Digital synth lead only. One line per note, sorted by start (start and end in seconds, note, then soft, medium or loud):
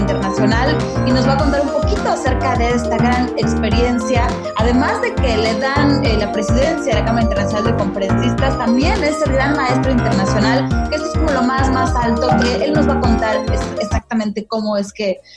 0.07 0.20 A#4 medium
0.22 0.35 C5 medium
0.66 0.79 A#4 medium
0.80 1.21 C5 medium
1.39 1.64 F5 loud
1.68 1.93 D#5 medium
1.97 2.10 F5 medium
2.41 2.53 F5 loud
2.55 2.81 D#5 medium
2.84 2.97 D#5 medium
3.72 3.97 F5 loud
4.01 4.27 C5 loud
4.45 4.57 D#5 medium
4.74 4.86 F5 medium
4.88 5.01 D#5 medium
5.32 5.45 F5 medium
5.47 5.88 C5 medium
6.05 6.30 F5 loud
6.34 6.60 D5 medium
6.63 6.76 F5 medium
7.07 7.20 F5 medium
7.22 7.47 D5 medium
7.50 7.63 D5 medium
8.38 8.63 D#5 loud
8.67 8.92 C5 loud
9.10 9.23 D#5 medium
9.40 9.53 F5 medium
9.54 9.67 D#5 medium
9.98 10.11 F5 medium
10.13 10.54 C5 medium
10.71 10.96 F5 loud
11.00 11.26 D#5 medium
11.29 11.42 F5 medium
11.73 11.86 F5 medium
11.87 12.13 D#5 medium
12.17 12.29 D#5 medium
13.04 13.29 F5 loud
13.33 13.59 C5 loud
13.77 13.90 D#5 medium